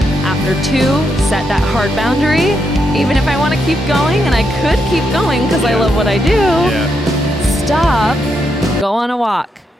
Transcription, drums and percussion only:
0.01 kick, open hi-hat
0.41 open hi-hat
0.79 snare, open hi-hat
1.19 kick, open hi-hat
1.58 kick, open hi-hat
1.97 open hi-hat
2.37 snare, open hi-hat
2.76 kick, open hi-hat
2.98 snare
3.15 kick, open hi-hat
3.55 open hi-hat
3.94 snare, open hi-hat
4.32 kick, open hi-hat
4.71 kick, open hi-hat
5.10 open hi-hat
5.50 snare, open hi-hat
5.88 kick, open hi-hat
6.09 snare
6.27 kick, open hi-hat
6.66 open hi-hat
7.06 snare, open hi-hat
7.44 kick, open hi-hat
7.83 kick, open hi-hat
8.23 open hi-hat
8.62 snare, open hi-hat

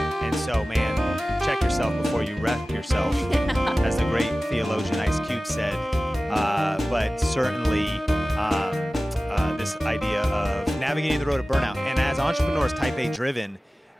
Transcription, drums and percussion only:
0.11 ride
0.32 snare, ride
0.54 kick, ride
0.75 kick, ride
0.97 kick, ride
1.18 ride
1.40 ride
1.61 kick, ride
1.83 ride
2.04 snare, ride
2.26 ride
2.47 snare, ride
2.69 ride
2.91 kick, ride
3.12 kick, snare, ride
3.33 kick, ride
3.55 kick, ride
3.77 kick, ride
3.99 kick, ride
4.20 snare, ride
4.42 ride
4.63 snare
4.78 snare
4.92 snare
5.07 kick, closed hi-hat
5.28 closed hi-hat
5.50 closed hi-hat
5.71 closed hi-hat
5.93 kick, closed hi-hat
6.14 kick, closed hi-hat
6.36 snare, closed hi-hat
6.57 closed hi-hat
6.79 snare, closed hi-hat
7.00 kick, closed hi-hat
7.22 kick, closed hi-hat
7.43 closed hi-hat
7.65 kick, closed hi-hat
7.87 snare, closed hi-hat
8.08 kick, closed hi-hat
8.30 kick, closed hi-hat
8.51 snare, closed hi-hat
8.73 closed hi-hat
8.95 snare, closed hi-hat
9.16 kick, closed hi-hat
9.38 kick, closed hi-hat
9.59 closed hi-hat
9.81 closed hi-hat
10.03 closed hi-hat
10.24 kick, closed hi-hat
10.45 kick, snare, closed hi-hat
10.67 snare, closed hi-hat
10.89 closed hi-hat
11.10 snare, closed hi-hat
11.32 kick, closed hi-hat
11.53 kick, closed hi-hat
11.75 closed hi-hat
11.97 kick, closed hi-hat
12.18 closed hi-hat
12.39 kick, closed hi-hat
12.61 kick, snare, closed hi-hat
12.83 snare, closed hi-hat
13.04 closed hi-hat

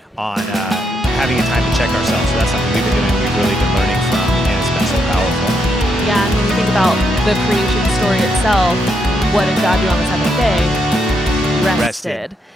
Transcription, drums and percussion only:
0.36 snare
0.54 snare
0.71 snare
1.04 kick, crash
1.22 crash
1.38 snare, crash
1.55 kick, crash
1.72 kick, crash
1.89 crash
2.07 snare, crash
2.24 kick, crash
2.40 kick, crash
2.58 crash
2.74 snare, crash
2.92 kick, crash
3.09 kick, crash
3.27 crash
3.43 snare, crash
3.60 kick, crash
3.77 kick, crash
3.94 crash
4.12 snare, crash
4.28 kick, crash
4.45 kick, crash
4.62 crash
4.79 snare, crash
4.96 kick, crash
5.13 kick, crash
5.31 crash
5.47 snare, crash
5.64 kick, crash
5.81 kick, crash
5.99 crash
6.15 snare, crash
6.32 kick, crash
6.49 crash
6.67 crash
6.84 snare, crash
7.00 kick, crash
7.17 kick, crash
7.35 crash
7.51 snare, crash
7.68 kick, crash
7.85 kick, crash
8.03 crash
8.18 snare, crash
8.35 kick, crash
8.53 kick, crash
8.70 crash
8.87 snare, crash
9.05 kick, crash
9.22 kick, crash
9.39 crash
9.56 snare, crash
9.73 kick, crash
9.90 kick, crash
10.07 crash
10.24 snare, crash
10.41 kick, crash
10.58 kick, crash
10.75 crash
10.92 snare, crash
11.09 kick, crash
11.26 kick, crash
11.44 crash
11.62 snare
11.78 snare

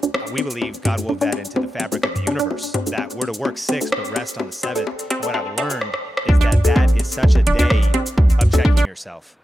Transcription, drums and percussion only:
0.03 shaker
0.14 cross-stick, low bongo
0.27 shaker
0.38 closed hi-hat, low bongo
0.50 shaker
0.62 low bongo
0.74 shaker
0.85 closed hi-hat, mid tom, low bongo
0.98 shaker
1.09 low bongo
1.21 closed hi-hat, shaker
1.32 closed hi-hat, low bongo
1.45 shaker
1.56 low bongo
1.80 closed hi-hat, low bongo
1.92 shaker
2.03 cross-stick, low bongo
2.16 mid tom, shaker
2.27 closed hi-hat, low bongo
2.39 shaker
2.51 low bongo
2.63 shaker
2.74 closed hi-hat, mid tom, low bongo
2.87 shaker
2.98 low bongo
3.10 shaker
3.21 closed hi-hat, low bongo
3.34 shaker
3.45 low bongo
3.69 closed hi-hat, low bongo
3.81 shaker
3.92 cross-stick, low bongo
4.05 shaker
4.16 closed hi-hat, low bongo
4.28 shaker
4.40 low bongo
4.52 shaker
4.63 closed hi-hat, mid tom, low bongo
4.76 shaker
4.87 low bongo
4.99 closed hi-hat, shaker
5.10 closed hi-hat, low bongo
5.23 shaker
5.34 low bongo
5.58 closed hi-hat, low bongo
5.70 shaker
5.81 cross-stick
5.94 cross-stick
6.17 cross-stick
6.29 kick
6.41 low bongo, shaker
6.52 closed hi-hat, mid tom
6.64 shaker
6.76 kick, low bongo
6.88 shaker
6.99 closed hi-hat, low bongo
7.12 shaker
7.23 kick
7.35 low bongo
7.47 closed hi-hat
7.59 low bongo, shaker
7.70 kick, cross-stick
7.83 shaker
7.94 closed hi-hat, low bongo
8.06 shaker
8.18 kick, low bongo
8.30 shaker
8.41 closed hi-hat, mid tom
8.53 low bongo, shaker
8.65 kick
8.77 closed hi-hat, low bongo, shaker

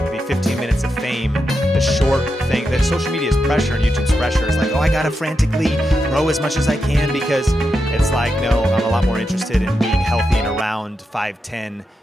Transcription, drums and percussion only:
0.06 closed hi-hat
0.19 closed hi-hat
0.33 snare, closed hi-hat
0.46 snare, tambourine
0.58 snare, closed hi-hat
0.71 kick, snare, closed hi-hat
0.84 closed hi-hat
0.98 snare
1.12 snare
1.36 high tom
1.49 mid tom, tambourine
1.75 floor tom
1.89 floor tom
2.01 kick, crash
2.14 closed hi-hat
2.27 closed hi-hat
2.41 closed hi-hat
2.53 snare
2.65 snare, closed hi-hat
2.79 kick, closed hi-hat
2.92 closed hi-hat
3.05 closed hi-hat
3.18 closed hi-hat
3.31 kick, closed hi-hat
3.44 snare, closed hi-hat
3.58 snare
3.71 closed hi-hat
3.83 kick, open hi-hat
3.96 closed hi-hat
4.09 kick, closed hi-hat
4.22 closed hi-hat
4.35 kick, closed hi-hat
4.48 closed hi-hat
4.62 snare
4.74 closed hi-hat
4.87 kick, closed hi-hat
5.01 closed hi-hat
5.13 closed hi-hat
5.26 closed hi-hat
5.39 kick, closed hi-hat
5.52 snare, closed hi-hat
5.65 snare
5.78 closed hi-hat
5.90 kick, open hi-hat
6.03 closed hi-hat
6.16 closed hi-hat
6.29 closed hi-hat
6.42 closed hi-hat
6.55 closed hi-hat
6.69 snare
6.81 closed hi-hat
6.94 kick, closed hi-hat
7.08 closed hi-hat
7.20 closed hi-hat
7.34 closed hi-hat
7.47 kick, closed hi-hat
7.60 snare, closed hi-hat
7.74 snare
7.87 closed hi-hat
7.99 kick, open hi-hat
8.12 closed hi-hat
8.25 closed hi-hat
8.38 closed hi-hat
8.51 kick, closed hi-hat
8.65 snare, closed hi-hat
8.78 snare
8.90 closed hi-hat
9.02 kick, closed hi-hat
9.15 closed hi-hat
9.27 closed hi-hat
9.40 closed hi-hat
9.53 kick, closed hi-hat
9.67 snare, closed hi-hat
9.81 snare
9.93 kick, closed hi-hat
10.06 closed hi-hat
10.19 closed hi-hat
10.32 kick, closed hi-hat
10.45 closed hi-hat

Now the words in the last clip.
the 15 minutes of fame the short thing that social media is pressure and youtube's pressure. Is like oh i gotta frantically grow as much as i can because it's like no i'm a lot more interested in being healthy and around 5 10